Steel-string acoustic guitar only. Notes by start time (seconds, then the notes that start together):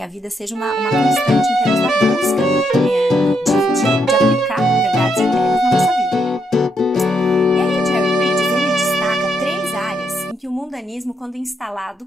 0.91 D3 F#3 A3 C#4 F#4
1.27 D3 F#3 A3 C#4 F#4
1.65 D3 F#3 A3 C#4 F#4
2.00 D3 F#3 A3 C#4 F#4
2.22 A3 C#4 F#4
2.38 G2 D3 F#3 B3 D4 G4
2.73 G2 D3 F#3 B3 D4 G4
3.10 G2 D3 F#3 B3 D4 G4
3.46 G2 D3 F#3 B3 D4 G4
3.67 F#3 B3 D4 G4
3.82 A2 B2 E3 A3 C#4 A4
4.20 A2 B2 E3 A3 C#4 A4
4.57 A2 B2 E3 A3 C#4 A4
4.93 A2 B2 E3 A3 C#4 A4
5.16 E3 A3 C#4 A4
5.32 D3 F#3 B3 F#4 A4
5.71 D3 F#3 B3 F#4 A4
6.11 D3 F#3 B3 F#4 A4
6.52 D3 F#3 B3 F#4 A4
6.77 B3 F#4 A4
6.94 D3 F#3 B3 F#4 A4